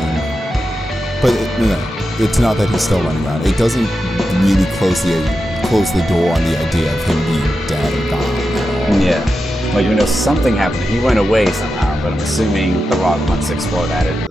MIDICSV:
0, 0, Header, 1, 6, 480
1, 0, Start_track
1, 0, Tempo, 727273
1, 362, Time_signature, 4, 2, 24, 8
1, 9418, End_track
2, 0, Start_track
2, 0, Title_t, "Lead electric guitar"
2, 0, Program_c, 0, 29
2, 0, Note_on_c, 0, 78, 89
2, 107, Note_off_c, 0, 78, 0
2, 110, Note_on_c, 0, 76, 84
2, 339, Note_off_c, 0, 76, 0
2, 342, Note_on_c, 0, 78, 90
2, 591, Note_on_c, 0, 74, 81
2, 599, Note_off_c, 0, 78, 0
2, 818, Note_off_c, 0, 74, 0
2, 826, Note_on_c, 0, 74, 76
2, 1062, Note_off_c, 0, 74, 0
2, 1065, Note_on_c, 0, 71, 70
2, 1132, Note_off_c, 0, 71, 0
2, 1306, Note_on_c, 0, 69, 69
2, 2006, Note_off_c, 0, 69, 0
2, 2291, Note_on_c, 0, 69, 82
2, 2532, Note_off_c, 0, 69, 0
2, 2536, Note_on_c, 0, 71, 81
2, 2981, Note_off_c, 0, 71, 0
2, 3008, Note_on_c, 0, 73, 78
2, 3235, Note_off_c, 0, 73, 0
2, 3243, Note_on_c, 0, 73, 90
2, 3485, Note_on_c, 0, 76, 81
2, 3488, Note_off_c, 0, 73, 0
2, 3705, Note_off_c, 0, 76, 0
2, 3718, Note_on_c, 0, 78, 94
2, 3951, Note_off_c, 0, 78, 0
2, 3954, Note_on_c, 0, 76, 86
2, 4190, Note_on_c, 0, 73, 84
2, 4204, Note_off_c, 0, 76, 0
2, 4433, Note_off_c, 0, 73, 0
2, 4436, Note_on_c, 0, 71, 82
2, 4661, Note_off_c, 0, 71, 0
2, 4676, Note_on_c, 0, 68, 70
2, 4908, Note_off_c, 0, 68, 0
2, 4911, Note_on_c, 0, 69, 71
2, 5146, Note_off_c, 0, 69, 0
2, 5149, Note_on_c, 0, 68, 72
2, 5849, Note_off_c, 0, 68, 0
2, 9418, End_track
3, 0, Start_track
3, 0, Title_t, "Tonewheel organ"
3, 0, Program_c, 1, 16
3, 0, Note_on_c, 1, 69, 56
3, 0, Note_on_c, 1, 78, 51
3, 0, Note_on_c, 1, 85, 60
3, 339, Note_off_c, 1, 85, 0
3, 350, Note_on_c, 1, 86, 61
3, 2253, Note_off_c, 1, 69, 0
3, 2254, Note_off_c, 1, 78, 0
3, 2254, Note_off_c, 1, 86, 0
3, 2280, Note_on_c, 1, 81, 52
3, 2281, Note_on_c, 1, 85, 61
3, 2282, Note_on_c, 1, 71, 56
3, 4180, Note_off_c, 1, 81, 0
3, 4181, Note_off_c, 1, 85, 0
3, 4182, Note_off_c, 1, 71, 0
3, 4204, Note_on_c, 1, 71, 55
3, 4206, Note_on_c, 1, 80, 52
3, 4209, Note_on_c, 1, 88, 62
3, 6105, Note_off_c, 1, 71, 0
3, 6106, Note_off_c, 1, 80, 0
3, 6108, Note_off_c, 1, 88, 0
3, 6354, Note_on_c, 1, 54, 50
3, 6355, Note_on_c, 1, 59, 43
3, 6355, Note_on_c, 1, 66, 82
3, 6361, Note_on_c, 1, 62, 53
3, 6841, Note_on_c, 1, 68, 92
3, 6854, Note_off_c, 1, 66, 0
3, 7053, Note_off_c, 1, 54, 0
3, 7053, Note_off_c, 1, 59, 0
3, 7057, Note_off_c, 1, 62, 0
3, 7074, Note_on_c, 1, 66, 95
3, 7090, Note_off_c, 1, 68, 0
3, 7244, Note_off_c, 1, 66, 0
3, 7247, Note_on_c, 1, 68, 91
3, 7406, Note_on_c, 1, 66, 77
3, 7410, Note_off_c, 1, 68, 0
3, 7570, Note_off_c, 1, 66, 0
3, 7577, Note_on_c, 1, 68, 91
3, 7730, Note_on_c, 1, 66, 78
3, 7736, Note_off_c, 1, 68, 0
3, 7877, Note_off_c, 1, 66, 0
3, 7901, Note_on_c, 1, 64, 74
3, 8056, Note_on_c, 1, 54, 51
3, 8058, Note_off_c, 1, 64, 0
3, 8063, Note_on_c, 1, 68, 87
3, 8064, Note_on_c, 1, 57, 45
3, 8069, Note_on_c, 1, 62, 56
3, 8204, Note_off_c, 1, 68, 0
3, 8222, Note_on_c, 1, 66, 94
3, 8668, Note_off_c, 1, 66, 0
3, 9247, Note_on_c, 1, 68, 80
3, 9418, Note_off_c, 1, 54, 0
3, 9418, Note_off_c, 1, 57, 0
3, 9418, Note_off_c, 1, 62, 0
3, 9418, Note_off_c, 1, 68, 0
3, 9418, End_track
4, 0, Start_track
4, 0, Title_t, "Overdriven electric guitar"
4, 0, Program_c, 2, 29
4, 0, Note_on_c, 2, 42, 66
4, 0, Note_on_c, 2, 49, 62
4, 0, Note_on_c, 2, 54, 63
4, 0, Note_on_c, 2, 57, 68
4, 0, Note_on_c, 2, 61, 70
4, 0, Note_on_c, 2, 66, 70
4, 343, Note_off_c, 2, 66, 0
4, 345, Note_off_c, 2, 61, 0
4, 348, Note_off_c, 2, 54, 0
4, 349, Note_off_c, 2, 49, 0
4, 350, Note_off_c, 2, 42, 0
4, 353, Note_on_c, 2, 38, 76
4, 358, Note_on_c, 2, 45, 84
4, 363, Note_on_c, 2, 50, 88
4, 364, Note_off_c, 2, 57, 0
4, 366, Note_on_c, 2, 57, 92
4, 370, Note_on_c, 2, 66, 93
4, 1062, Note_off_c, 2, 38, 0
4, 1064, Note_off_c, 2, 45, 0
4, 1067, Note_off_c, 2, 50, 0
4, 1068, Note_off_c, 2, 66, 0
4, 1076, Note_on_c, 2, 66, 71
4, 1080, Note_off_c, 2, 57, 0
4, 1083, Note_on_c, 2, 57, 70
4, 1086, Note_on_c, 2, 50, 73
4, 1090, Note_on_c, 2, 45, 60
4, 1091, Note_on_c, 2, 38, 61
4, 2262, Note_off_c, 2, 66, 0
4, 2266, Note_off_c, 2, 45, 0
4, 2266, Note_off_c, 2, 57, 0
4, 2267, Note_off_c, 2, 50, 0
4, 2270, Note_off_c, 2, 38, 0
4, 2274, Note_on_c, 2, 45, 79
4, 2281, Note_on_c, 2, 52, 87
4, 2284, Note_on_c, 2, 57, 87
4, 2285, Note_on_c, 2, 61, 94
4, 2287, Note_on_c, 2, 64, 82
4, 2290, Note_on_c, 2, 69, 95
4, 2982, Note_off_c, 2, 45, 0
4, 2987, Note_off_c, 2, 57, 0
4, 2987, Note_off_c, 2, 61, 0
4, 2988, Note_off_c, 2, 69, 0
4, 2996, Note_off_c, 2, 64, 0
4, 2996, Note_on_c, 2, 69, 79
4, 2999, Note_on_c, 2, 64, 75
4, 3001, Note_on_c, 2, 61, 68
4, 3003, Note_on_c, 2, 57, 76
4, 3004, Note_off_c, 2, 52, 0
4, 3007, Note_on_c, 2, 52, 70
4, 3009, Note_on_c, 2, 45, 64
4, 4183, Note_off_c, 2, 69, 0
4, 4185, Note_off_c, 2, 64, 0
4, 4186, Note_off_c, 2, 61, 0
4, 4187, Note_off_c, 2, 57, 0
4, 4189, Note_off_c, 2, 45, 0
4, 4189, Note_off_c, 2, 52, 0
4, 4192, Note_on_c, 2, 40, 80
4, 4197, Note_on_c, 2, 47, 83
4, 4200, Note_on_c, 2, 52, 80
4, 4203, Note_on_c, 2, 56, 88
4, 4205, Note_on_c, 2, 59, 93
4, 4208, Note_on_c, 2, 64, 89
4, 4902, Note_off_c, 2, 40, 0
4, 4904, Note_off_c, 2, 47, 0
4, 4905, Note_off_c, 2, 64, 0
4, 4906, Note_off_c, 2, 52, 0
4, 4907, Note_off_c, 2, 56, 0
4, 4909, Note_off_c, 2, 59, 0
4, 4913, Note_on_c, 2, 64, 81
4, 4916, Note_on_c, 2, 59, 70
4, 4918, Note_on_c, 2, 56, 66
4, 4921, Note_on_c, 2, 52, 66
4, 4923, Note_on_c, 2, 47, 62
4, 4924, Note_on_c, 2, 40, 62
4, 6104, Note_off_c, 2, 64, 0
4, 6106, Note_off_c, 2, 59, 0
4, 6107, Note_off_c, 2, 56, 0
4, 6108, Note_off_c, 2, 52, 0
4, 6109, Note_off_c, 2, 47, 0
4, 6110, Note_off_c, 2, 40, 0
4, 6117, Note_on_c, 2, 47, 74
4, 6360, Note_on_c, 2, 54, 61
4, 6597, Note_on_c, 2, 59, 67
4, 6846, Note_on_c, 2, 62, 62
4, 7086, Note_on_c, 2, 71, 76
4, 7322, Note_off_c, 2, 47, 0
4, 7326, Note_on_c, 2, 66, 66
4, 7557, Note_off_c, 2, 71, 0
4, 7563, Note_off_c, 2, 54, 0
4, 7565, Note_on_c, 2, 71, 72
4, 7801, Note_on_c, 2, 38, 64
4, 7802, Note_off_c, 2, 59, 0
4, 7805, Note_off_c, 2, 71, 0
4, 7806, Note_off_c, 2, 62, 0
4, 7806, Note_off_c, 2, 66, 0
4, 8034, Note_off_c, 2, 38, 0
4, 8042, Note_on_c, 2, 38, 69
4, 8281, Note_on_c, 2, 45, 65
4, 8514, Note_off_c, 2, 45, 0
4, 8522, Note_on_c, 2, 45, 68
4, 8769, Note_on_c, 2, 50, 66
4, 9006, Note_on_c, 2, 66, 77
4, 9246, Note_off_c, 2, 38, 0
4, 9247, Note_on_c, 2, 57, 64
4, 9418, Note_off_c, 2, 45, 0
4, 9418, Note_off_c, 2, 50, 0
4, 9418, Note_off_c, 2, 57, 0
4, 9418, Note_off_c, 2, 66, 0
4, 9418, End_track
5, 0, Start_track
5, 0, Title_t, "Picked electric bass"
5, 0, Program_c, 3, 34
5, 0, Note_on_c, 3, 37, 83
5, 220, Note_off_c, 3, 37, 0
5, 358, Note_on_c, 3, 30, 86
5, 564, Note_off_c, 3, 30, 0
5, 602, Note_on_c, 3, 30, 77
5, 1215, Note_off_c, 3, 30, 0
5, 1318, Note_on_c, 3, 33, 91
5, 2137, Note_off_c, 3, 33, 0
5, 2279, Note_on_c, 3, 33, 84
5, 2484, Note_off_c, 3, 33, 0
5, 2519, Note_on_c, 3, 33, 77
5, 3133, Note_off_c, 3, 33, 0
5, 3233, Note_on_c, 3, 28, 89
5, 4055, Note_off_c, 3, 28, 0
5, 4195, Note_on_c, 3, 28, 78
5, 4402, Note_off_c, 3, 28, 0
5, 4438, Note_on_c, 3, 28, 79
5, 5054, Note_off_c, 3, 28, 0
5, 5157, Note_on_c, 3, 35, 87
5, 5979, Note_off_c, 3, 35, 0
5, 6118, Note_on_c, 3, 35, 85
5, 6530, Note_off_c, 3, 35, 0
5, 6598, Note_on_c, 3, 35, 95
5, 7010, Note_off_c, 3, 35, 0
5, 7079, Note_on_c, 3, 30, 85
5, 7697, Note_off_c, 3, 30, 0
5, 7801, Note_on_c, 3, 38, 91
5, 8418, Note_off_c, 3, 38, 0
5, 8528, Note_on_c, 3, 38, 91
5, 8938, Note_off_c, 3, 38, 0
5, 9012, Note_on_c, 3, 33, 83
5, 9418, Note_off_c, 3, 33, 0
5, 9418, End_track
6, 0, Start_track
6, 0, Title_t, "Drums"
6, 118, Note_on_c, 9, 46, 50
6, 184, Note_off_c, 9, 46, 0
6, 361, Note_on_c, 9, 36, 95
6, 362, Note_on_c, 9, 46, 62
6, 427, Note_off_c, 9, 36, 0
6, 428, Note_off_c, 9, 46, 0
6, 602, Note_on_c, 9, 46, 46
6, 668, Note_off_c, 9, 46, 0
6, 841, Note_on_c, 9, 46, 63
6, 847, Note_on_c, 9, 38, 100
6, 907, Note_off_c, 9, 46, 0
6, 913, Note_off_c, 9, 38, 0
6, 1080, Note_on_c, 9, 36, 75
6, 1083, Note_on_c, 9, 46, 44
6, 1146, Note_off_c, 9, 36, 0
6, 1149, Note_off_c, 9, 46, 0
6, 1319, Note_on_c, 9, 46, 64
6, 1385, Note_off_c, 9, 46, 0
6, 1561, Note_on_c, 9, 36, 73
6, 1561, Note_on_c, 9, 46, 45
6, 1627, Note_off_c, 9, 36, 0
6, 1627, Note_off_c, 9, 46, 0
6, 1803, Note_on_c, 9, 46, 58
6, 1808, Note_on_c, 9, 38, 93
6, 1869, Note_off_c, 9, 46, 0
6, 1874, Note_off_c, 9, 38, 0
6, 2046, Note_on_c, 9, 46, 43
6, 2112, Note_off_c, 9, 46, 0
6, 2282, Note_on_c, 9, 36, 100
6, 2285, Note_on_c, 9, 46, 58
6, 2348, Note_off_c, 9, 36, 0
6, 2351, Note_off_c, 9, 46, 0
6, 2526, Note_on_c, 9, 46, 41
6, 2592, Note_off_c, 9, 46, 0
6, 2763, Note_on_c, 9, 46, 61
6, 2769, Note_on_c, 9, 38, 92
6, 2829, Note_off_c, 9, 46, 0
6, 2835, Note_off_c, 9, 38, 0
6, 2999, Note_on_c, 9, 36, 76
6, 3002, Note_on_c, 9, 46, 42
6, 3065, Note_off_c, 9, 36, 0
6, 3068, Note_off_c, 9, 46, 0
6, 3240, Note_on_c, 9, 46, 59
6, 3306, Note_off_c, 9, 46, 0
6, 3477, Note_on_c, 9, 36, 80
6, 3479, Note_on_c, 9, 46, 46
6, 3543, Note_off_c, 9, 36, 0
6, 3545, Note_off_c, 9, 46, 0
6, 3716, Note_on_c, 9, 46, 62
6, 3722, Note_on_c, 9, 38, 96
6, 3782, Note_off_c, 9, 46, 0
6, 3788, Note_off_c, 9, 38, 0
6, 3958, Note_on_c, 9, 46, 49
6, 4024, Note_off_c, 9, 46, 0
6, 4194, Note_on_c, 9, 46, 65
6, 4196, Note_on_c, 9, 36, 96
6, 4260, Note_off_c, 9, 46, 0
6, 4262, Note_off_c, 9, 36, 0
6, 4441, Note_on_c, 9, 46, 46
6, 4507, Note_off_c, 9, 46, 0
6, 4680, Note_on_c, 9, 46, 63
6, 4686, Note_on_c, 9, 38, 95
6, 4746, Note_off_c, 9, 46, 0
6, 4752, Note_off_c, 9, 38, 0
6, 4918, Note_on_c, 9, 36, 77
6, 4922, Note_on_c, 9, 46, 46
6, 4984, Note_off_c, 9, 36, 0
6, 4988, Note_off_c, 9, 46, 0
6, 5171, Note_on_c, 9, 38, 54
6, 5237, Note_off_c, 9, 38, 0
6, 5411, Note_on_c, 9, 38, 61
6, 5477, Note_off_c, 9, 38, 0
6, 5531, Note_on_c, 9, 38, 53
6, 5597, Note_off_c, 9, 38, 0
6, 5650, Note_on_c, 9, 38, 69
6, 5716, Note_off_c, 9, 38, 0
6, 5886, Note_on_c, 9, 38, 80
6, 5952, Note_off_c, 9, 38, 0
6, 6007, Note_on_c, 9, 38, 66
6, 6073, Note_off_c, 9, 38, 0
6, 6117, Note_on_c, 9, 82, 73
6, 6119, Note_on_c, 9, 36, 104
6, 6121, Note_on_c, 9, 49, 108
6, 6183, Note_off_c, 9, 82, 0
6, 6185, Note_off_c, 9, 36, 0
6, 6187, Note_off_c, 9, 49, 0
6, 6359, Note_on_c, 9, 82, 60
6, 6425, Note_off_c, 9, 82, 0
6, 6596, Note_on_c, 9, 46, 51
6, 6600, Note_on_c, 9, 82, 76
6, 6602, Note_on_c, 9, 38, 108
6, 6662, Note_off_c, 9, 46, 0
6, 6666, Note_off_c, 9, 82, 0
6, 6668, Note_off_c, 9, 38, 0
6, 6839, Note_on_c, 9, 82, 59
6, 6840, Note_on_c, 9, 36, 77
6, 6905, Note_off_c, 9, 82, 0
6, 6906, Note_off_c, 9, 36, 0
6, 7083, Note_on_c, 9, 82, 84
6, 7085, Note_on_c, 9, 46, 53
6, 7149, Note_off_c, 9, 82, 0
6, 7151, Note_off_c, 9, 46, 0
6, 7321, Note_on_c, 9, 82, 64
6, 7322, Note_on_c, 9, 36, 83
6, 7387, Note_off_c, 9, 82, 0
6, 7388, Note_off_c, 9, 36, 0
6, 7560, Note_on_c, 9, 82, 85
6, 7561, Note_on_c, 9, 46, 49
6, 7567, Note_on_c, 9, 38, 100
6, 7626, Note_off_c, 9, 82, 0
6, 7627, Note_off_c, 9, 46, 0
6, 7633, Note_off_c, 9, 38, 0
6, 7802, Note_on_c, 9, 36, 101
6, 7802, Note_on_c, 9, 82, 67
6, 7868, Note_off_c, 9, 36, 0
6, 7868, Note_off_c, 9, 82, 0
6, 8043, Note_on_c, 9, 46, 58
6, 8045, Note_on_c, 9, 82, 91
6, 8109, Note_off_c, 9, 46, 0
6, 8111, Note_off_c, 9, 82, 0
6, 8284, Note_on_c, 9, 82, 74
6, 8350, Note_off_c, 9, 82, 0
6, 8521, Note_on_c, 9, 82, 90
6, 8522, Note_on_c, 9, 46, 56
6, 8528, Note_on_c, 9, 38, 105
6, 8587, Note_off_c, 9, 82, 0
6, 8588, Note_off_c, 9, 46, 0
6, 8594, Note_off_c, 9, 38, 0
6, 8764, Note_on_c, 9, 36, 79
6, 8765, Note_on_c, 9, 82, 73
6, 8830, Note_off_c, 9, 36, 0
6, 8831, Note_off_c, 9, 82, 0
6, 9002, Note_on_c, 9, 82, 90
6, 9006, Note_on_c, 9, 46, 57
6, 9068, Note_off_c, 9, 82, 0
6, 9072, Note_off_c, 9, 46, 0
6, 9245, Note_on_c, 9, 82, 72
6, 9246, Note_on_c, 9, 36, 84
6, 9311, Note_off_c, 9, 82, 0
6, 9312, Note_off_c, 9, 36, 0
6, 9418, End_track
0, 0, End_of_file